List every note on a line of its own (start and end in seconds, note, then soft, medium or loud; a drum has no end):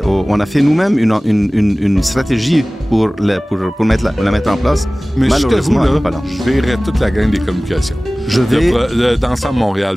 0.02 0.25 D2 medium
0.02 1.92 G3 medium
0.02 1.93 B3 medium
0.02 1.93 E4 medium
0.02 1.94 G4 medium
0.02 kick medium
0.02 closed hi-hat medium
0.30 1.18 D3 medium
0.30 closed hi-hat soft
0.58 snare medium
0.58 closed hi-hat medium
0.87 closed hi-hat soft
1.14 closed hi-hat medium
1.41 1.52 D3 medium
1.41 closed hi-hat soft
1.55 1.77 D2 medium
1.70 closed hi-hat soft
1.96 2.19 D2 medium
1.96 3.86 A3 medium
1.96 3.87 C#4 medium
1.96 3.35 E4 medium
1.96 3.88 F#4 medium
1.96 kick medium
1.96 closed hi-hat medium
2.24 2.90 D3 medium
2.24 closed hi-hat soft
2.53 snare medium
2.53 closed hi-hat medium
2.80 kick medium
2.80 closed hi-hat soft
3.35 3.61 D5 medium
3.63 3.89 B5 medium
3.90 4.13 D2 medium
3.90 kick loud
3.90 crash medium
4.18 4.72 B4 loud
4.18 snare soft
4.18 closed hi-hat medium
4.32 4.54 D2 medium
4.46 snare loud
4.46 closed hi-hat medium
4.60 4.93 C#2 medium
4.72 5.13 A4 loud
4.72 kick medium
4.72 closed hi-hat medium
5.01 5.56 D2 medium
5.01 closed hi-hat medium
5.13 5.24 G4 loud
5.28 5.43 G4 medium
5.28 kick medium
5.28 closed hi-hat medium
5.43 5.56 F#4 medium
5.56 5.84 E4 medium
5.56 closed hi-hat medium
5.70 5.81 D3 medium
5.84 6.06 D2 medium
5.84 6.11 D4 medium
5.84 kick loud
5.84 closed hi-hat medium
6.12 6.39 C#4 medium
6.12 closed hi-hat medium
6.25 6.47 D2 medium
6.39 6.67 B3 medium
6.39 snare loud
6.39 closed hi-hat medium
6.53 6.86 C#2 medium
6.67 6.80 A3 medium
6.67 closed hi-hat medium
6.82 6.95 A3 medium
6.94 7.49 D2 medium
6.94 7.23 B3 medium
6.94 kick medium
6.94 closed hi-hat medium
7.22 7.35 C#4 medium
7.22 kick medium
7.22 closed hi-hat medium
7.36 7.41 D4 medium
7.50 7.78 E4 medium
7.50 closed hi-hat medium
7.63 7.74 D3 medium
7.77 7.99 D2 medium
7.77 8.05 F#4 medium
7.77 kick loud
7.77 closed hi-hat medium
8.05 8.33 G4 medium
8.05 closed hi-hat medium
8.18 8.40 D2 medium
8.33 9.12 A4 medium
8.33 snare loud
8.33 closed hi-hat medium
8.46 8.79 C#2 medium
8.60 kick medium
8.60 closed hi-hat medium
8.88 9.43 D2 medium
8.88 closed hi-hat medium
9.15 kick medium
9.15 closed hi-hat medium
9.43 9.48 C5 medium
9.43 closed hi-hat medium
9.57 9.65 D3 medium
9.57 9.65 B4 medium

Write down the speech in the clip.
au- on a fait nous-mêmes une, une, une, une stratégie pour la, pour, pour mettre la, la mettre en place. Mais je Malheureusement, elle là, pas là. je verrai toute la gang des communications. Je vais. d'ensemble Montréal.